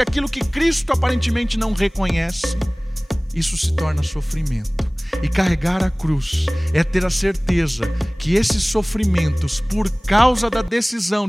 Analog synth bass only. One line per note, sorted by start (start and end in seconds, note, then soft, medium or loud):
0.07 0.33 D#1 loud
0.41 0.85 D#1 loud
0.93 1.36 D#2 loud
1.42 1.87 D#1 medium
1.94 2.37 D#1 medium
2.43 2.69 A#1 medium
2.77 3.03 D#1 medium
3.11 3.55 D#1 loud
3.63 4.05 D#2 loud
4.12 4.56 D#1 loud
4.64 5.07 D#1 medium
5.13 5.39 A#1 loud
5.46 5.72 D#1 medium
5.80 6.25 D#1 loud
6.32 6.75 D#2 loud
6.81 7.26 D#1 loud
7.34 7.76 D#1 medium
7.82 8.08 A#1 loud
8.16 8.42 D#1 medium
8.50 8.94 D#1 loud
9.02 9.45 D#2 loud
9.51 9.96 D#1 loud
10.03 10.46 D#1 medium
10.53 10.68 D#1 loud